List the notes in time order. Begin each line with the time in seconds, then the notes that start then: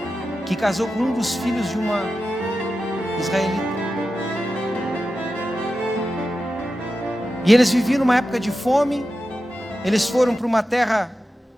0.02 E2 G3 G4 G5
0.22 C#4 D4 D5
0.41 C#4 E4 G4 E5
0.62 D2 A3 F4 F5
0.82 A3 E4 E5
1.02 D4 F4 A4 D5
1.21 F2 A3 C4 C5
1.42 F4 F5
1.60 A3 E4 E5
1.80 A3 F4 A4 F5
2.01 A3 G4 G5
2.20 F4 A4 A5
2.39 G2 G3 A#4 A#5
2.59 A#3 F4 F5
2.78 E4 G4 G5
2.98 F2 F3 A4 A5
3.17 E3 C4
3.37 F3 F4 A4
3.57 A#2 G3 D4 D5
3.76 D4 E4 E5
3.97 D4 G4 A#4 D5
4.15 A#2 G3 E4 E5
4.35 C4 F4 F5
4.54 G4 C5 G5
4.74 A2 F3 C4 C5
4.95 F4 F5
5.15 C4 E4 E5
5.34 A3 F4 C5 F5
5.56 C4 G4 G5
5.75 F4 A4 A5
5.94 F2 F3 A3 A4
6.17 C4 D4 D5
6.37 C4 F4 C5 F5
6.58 A#1 F3 D4 D5
6.79 A#3 E4 E5
7.00 D4 F4 D5 F5
7.20 C2 F3 C4 C5
7.43 A3
7.65 F4 F5
7.85 C2 E3
8.05 G3 A3
8.26 G3 G4 E5
8.46 F2 A3 D4 D5
8.69 A3 C4 F4 C5
9.10 A4 A5
9.30 A3 F4 G4 C5 G5
9.49 F4 F5
9.69 C2 A#3 E4 E5
9.90 C4 D4 G4 A#4 D5
10.09 E4 E5
10.29 F2 A3 F4 F5